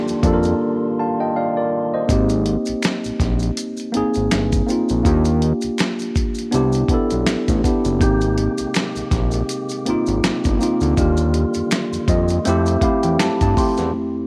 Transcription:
Already playing: tonewheel organ D#3 G3 D4 F4, tine electric piano A#3 D4 F4 G4 A4
0.08 analog synth bass F2, closed hi-hat, maracas
0.23 analog synth bass F2, tine electric piano A#3 D4 F4, kick, closed hi-hat, maracas
0.27 tine electric piano A4
0.34 tine electric piano A#4
0.43 closed hi-hat, maracas
1.00 tine electric piano F5 A5
1.20 tine electric piano D#5 G5
1.36 tine electric piano D5 F5
1.57 tine electric piano A#4 D5
1.94 tine electric piano C5 D#5
2.08 analog synth bass G#1, tine electric piano A#3 C4 D#4, kick, closed hi-hat, maracas
2.12 tine electric piano G4
2.29 closed hi-hat, maracas
2.46 closed hi-hat
2.66 analog synth bass A#1, closed hi-hat, maracas
2.83 finger snap, snare, closed hi-hat, maracas
3.04 analog synth bass A#1, closed hi-hat, maracas
3.20 analog synth bass A#1, kick, snare, closed hi-hat, maracas
3.39 closed hi-hat, maracas
3.57 closed hi-hat, maracas
3.77 closed hi-hat, maracas
3.92 tine electric piano A#3 C4 D#4, closed hi-hat
3.96 analog synth bass G#1, tine electric piano G#4
4.14 analog synth bass G#1, closed hi-hat, maracas
4.31 analog synth bass G1, finger snap, snare, closed hi-hat, maracas
4.52 kick, closed hi-hat, maracas
4.67 tine electric piano A#3 C4 D#4, closed hi-hat, maracas
4.71 tine electric piano F4
4.89 analog synth bass A#1, closed hi-hat, maracas
5.04 analog synth bass D#2, tine electric piano A#3 D4 F4 G4, kick, closed hi-hat, maracas
5.25 closed hi-hat, maracas
5.42 closed hi-hat
5.61 analog synth bass C2, closed hi-hat, maracas
5.78 finger snap, snare, closed hi-hat, maracas
5.99 closed hi-hat, maracas
6.15 kick, closed hi-hat, maracas
6.35 closed hi-hat, maracas
6.51 analog synth bass C2, tine electric piano B3 D4 E4 G4, closed hi-hat, maracas
6.72 closed hi-hat, maracas
6.88 analog synth bass B1, tine electric piano B3 D4 E4, kick, closed hi-hat
6.94 tine electric piano A4
7.10 analog synth bass B1, closed hi-hat, maracas
7.26 analog synth bass A1, finger snap, snare, closed hi-hat, maracas
7.48 analog synth bass A1, kick, closed hi-hat, maracas
7.64 tine electric piano B3 D4 E4, kick, closed hi-hat, maracas
7.68 tine electric piano G4
7.85 analog synth bass F#1, closed hi-hat, maracas
7.99 analog synth bass G#1, tonewheel organ C3 G#3 A#3 G4, tine electric piano A#3 C4 D#4, kick, closed hi-hat, maracas
8.03 tine electric piano G4
8.21 closed hi-hat, maracas
8.38 closed hi-hat
8.58 analog synth bass A#1, closed hi-hat, maracas
8.74 finger snap, snare, closed hi-hat, maracas
8.96 analog synth bass A#1, closed hi-hat, maracas
9.11 analog synth bass A#1, kick, snare, closed hi-hat, maracas
9.31 closed hi-hat, maracas
9.49 closed hi-hat, maracas
9.69 closed hi-hat, maracas
9.86 analog synth bass G#1, tine electric piano A#3 C4 D#4, closed hi-hat
9.90 tine electric piano F4
10.06 analog synth bass G#1, closed hi-hat, maracas
10.24 analog synth bass G1, finger snap, snare, closed hi-hat, maracas
10.44 analog synth bass G1, kick, closed hi-hat, maracas
10.59 tine electric piano A#3 C4 D#4, closed hi-hat, maracas
10.63 tine electric piano F4
10.81 analog synth bass D2, closed hi-hat, maracas
10.96 analog synth bass D#2, tonewheel organ D3 D#3 G3 F4, tine electric piano A#3 D4 F4 G4, kick, closed hi-hat, maracas
11.17 closed hi-hat, maracas
11.34 closed hi-hat
11.54 analog synth bass F2, closed hi-hat, maracas
11.71 finger snap, snare, closed hi-hat, maracas
11.92 analog synth bass F2, closed hi-hat, maracas
12.08 analog synth bass F2, tine electric piano D#5, kick, closed hi-hat, maracas
12.28 closed hi-hat, maracas
12.44 analog synth bass F2, tonewheel organ F3 A3 E4 G4, tine electric piano A3 C4 E4 E5, closed hi-hat, maracas
12.49 tine electric piano G4
12.66 closed hi-hat, maracas
12.81 analog synth bass E2, tine electric piano A3 C4 E4 G4 F5, kick, closed hi-hat
13.03 analog synth bass E2, tine electric piano G5, closed hi-hat, maracas
13.19 analog synth bass G2, tine electric piano A5, finger snap, snare, closed hi-hat, maracas
13.41 analog synth bass G2, tine electric piano A5, kick, closed hi-hat, maracas
13.55 tine electric piano A3 C4 E4 C6, kick, open hi-hat, maracas
13.60 tine electric piano G4
13.77 analog synth bass E2, snare, closed hi-hat, maracas
13.91 tine electric piano F2 A3 C4
13.97 tine electric piano E4 G4

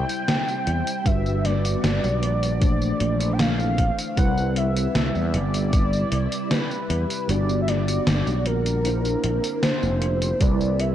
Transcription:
Already playing: string machine C3 G3 E4 C5, tine electric piano G3 C4 E4 C5, soft synth lead G5
0.09 closed hi-hat, tambourine
0.28 snare, closed hi-hat, tambourine
0.48 tambourine
0.67 fretless electric bass E2, closed hi-hat
0.87 closed hi-hat, tambourine
1.04 fretless electric bass G1, string machine D3 B3 F#4, tine electric piano G3 D4 F#4 B4, soft synth lead E5, kick, closed hi-hat, tambourine
1.26 tambourine
1.45 soft synth lead D5, snare, closed hi-hat
1.65 closed hi-hat, tambourine
1.84 fretless electric bass G1, snare, closed hi-hat, tambourine
2.04 fretless electric bass B1, closed hi-hat, tambourine
2.23 fretless electric bass A#1, closed hi-hat
2.43 closed hi-hat, tambourine
2.60 string machine E3 A3 C4, tine electric piano E3 A3 D4 C5, kick, closed hi-hat, tambourine
2.82 tambourine
3.00 fretless electric bass A#1, closed hi-hat
3.20 closed hi-hat, tambourine
3.33 soft synth lead G5
3.39 soft synth lead F5, snare, closed hi-hat, tambourine
3.59 tambourine
3.78 kick, closed hi-hat
3.98 closed hi-hat, tambourine
4.16 fretless electric bass C2, string machine C3 G3 E4, tine electric piano G3 C4 E4 B4, soft synth lead F#5, kick, closed hi-hat, tambourine
4.38 tambourine
4.56 soft synth lead E5, closed hi-hat
4.76 closed hi-hat, tambourine
4.95 fretless electric bass C2, snare, closed hi-hat, tambourine
5.15 fretless electric bass E2, closed hi-hat, tambourine
5.34 fretless electric bass G1, soft synth lead D5, closed hi-hat
5.54 closed hi-hat, tambourine
5.73 kick, closed hi-hat, tambourine
5.93 tambourine
6.12 fretless electric bass C2, closed hi-hat
6.32 closed hi-hat, tambourine
6.51 soft synth lead B4, snare, closed hi-hat, tambourine
6.71 tambourine
6.90 fretless electric bass E2, closed hi-hat
7.10 closed hi-hat, tambourine
7.27 fretless electric bass G1, string machine D3 F#4, tine electric piano G3 B3 D4 F#4, soft synth lead D5, closed hi-hat, tambourine
7.49 tambourine
7.61 soft synth lead E5
7.68 soft synth lead D5, snare, closed hi-hat
7.88 closed hi-hat, tambourine
8.07 fretless electric bass G1, snare, closed hi-hat, tambourine
8.27 fretless electric bass B1, closed hi-hat, tambourine
8.46 fretless electric bass A#1, soft synth lead A#4, closed hi-hat
8.66 closed hi-hat, tambourine
8.83 tine electric piano A#3 D4 E4 C5, string machine A#3 C4 E4, closed hi-hat, tambourine
9.05 closed hi-hat, tambourine
9.24 fretless electric bass A#1, closed hi-hat
9.44 closed hi-hat, tambourine
9.63 soft synth lead C5, snare, closed hi-hat, tambourine
9.83 fretless electric bass F1, tambourine
10.02 closed hi-hat
10.22 closed hi-hat, tambourine
10.39 fretless electric bass C2, string machine C3 G3 B4, tine electric piano G3 C4 E4 B4, soft synth lead D5, kick, closed hi-hat, tambourine
10.61 tambourine
10.79 soft synth lead E5, closed hi-hat

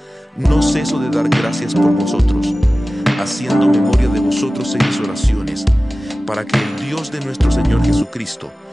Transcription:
0.44 synth keys E3 A3 C4 D4, kick, closed hi-hat
0.69 closed hi-hat
0.89 closed hi-hat
1.13 closed hi-hat
1.32 snare, closed hi-hat
1.56 closed hi-hat
1.74 synth keys F3 G3 A#3 D4, closed hi-hat
2.00 closed hi-hat
2.19 kick, closed hi-hat
2.43 closed hi-hat
2.63 kick, closed hi-hat
2.87 closed hi-hat
3.06 snare, closed hi-hat
3.30 closed hi-hat
3.48 synth keys G3 A3 C4 D4, closed hi-hat
3.74 closed hi-hat
3.93 kick, closed hi-hat
4.17 closed hi-hat
4.37 closed hi-hat
4.61 closed hi-hat
4.80 snare, closed hi-hat
5.04 closed hi-hat
5.24 kick, closed hi-hat
5.47 closed hi-hat
5.67 kick, closed hi-hat
5.91 closed hi-hat
6.10 closed hi-hat
6.34 closed hi-hat
6.54 snare, closed hi-hat
6.78 closed hi-hat
6.98 closed hi-hat
7.21 closed hi-hat
7.40 synth keys E3 A3 C4 D4, muted fretless electric bass stroke, kick, closed hi-hat
7.65 fretless electric bass A#1, closed hi-hat
7.84 closed hi-hat

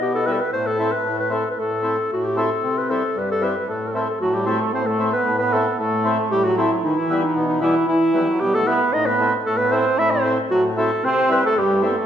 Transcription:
0.00 accordion B2, clarinet G4
0.15 clarinet A4
0.26 accordion G3 B3 E4, clarinet B4
0.32 clarinet A4
0.41 clarinet B4
0.53 accordion A2, clarinet C5
0.67 clarinet A4
0.79 accordion A3 C4 E4
0.92 clarinet B4
1.04 accordion A2
1.19 clarinet B4
1.30 accordion A3 C4 E4, clarinet A4
1.50 clarinet B4
1.58 accordion A2, clarinet A4
1.82 accordion A3 C4 E4
2.11 accordion A2, clarinet F#4
2.24 clarinet G4
2.37 accordion A3 C4 E4, clarinet A4
2.63 accordion C3
2.78 clarinet B4
2.90 accordion G3 C4 E4, clarinet A4
3.16 accordion G2, clarinet B4
3.31 clarinet A4
3.41 accordion G3 C4 E4, clarinet B4
3.67 accordion A2, clarinet A4
3.95 accordion A3 C4 E4
4.20 accordion A2, trombone F#3, clarinet F#4
4.34 trombone G3, clarinet G4
4.46 accordion A3 C4 E4, trombone A3, clarinet A4
4.73 accordion A2, trombone C4, clarinet C5
4.86 trombone A3, clarinet A4
4.99 accordion A3 C4 E4
5.13 trombone B3, clarinet B4
5.27 accordion A2
5.38 trombone B3, clarinet B4
5.53 accordion A3 C4 E4, clarinet A4
5.73 trombone B3
5.79 accordion A2, trombone A3, clarinet A4
6.04 accordion A3 C4 E4
6.30 accordion A2, trombone G3, clarinet G4
6.44 trombone F#3, clarinet F#4
6.57 accordion A3 C4 E4, clarinet E4
6.79 clarinet D#4 E4
6.83 trombone D#3, accordion E3
6.97 trombone E3, clarinet E4
7.10 accordion G3 B3 E4
7.22 clarinet D#4
7.35 accordion B2
7.48 clarinet D#4
7.61 trombone E3, accordion G3 B3 E4, clarinet E4
7.87 trombone E3, accordion E3, clarinet E4
8.14 trombone F#3, accordion G3 B3 E4
8.22 trombone E3
8.28 trombone F#3
8.40 accordion B2, trombone G3, clarinet G4
8.55 trombone A3, clarinet A4
8.66 accordion G3 B3 E4, trombone B3, clarinet B4
8.93 accordion A2, trombone D#4, clarinet D#5
9.06 trombone B3, clarinet B4
9.20 accordion A3 C4 E4
9.45 accordion A2, trombone A3, clarinet A4
9.57 trombone B3, clarinet B4
9.71 accordion A3 C4 E4, trombone C4, clarinet C5
9.98 accordion A2, trombone E4, clarinet E5
10.11 trombone C4, clarinet C5
10.24 accordion A3 C4 E4
10.51 accordion A2, trombone F#3, clarinet F#4
10.77 accordion A3 C4 E4, clarinet A4
11.03 accordion C3, trombone C4, clarinet C5
11.29 accordion G3 C4 E4, clarinet B4
11.44 trombone A3, clarinet A4
11.55 accordion G2, trombone G3, clarinet G4
11.82 accordion G3 C4 E4, trombone A3, clarinet A4
11.89 trombone B3
11.97 trombone A3

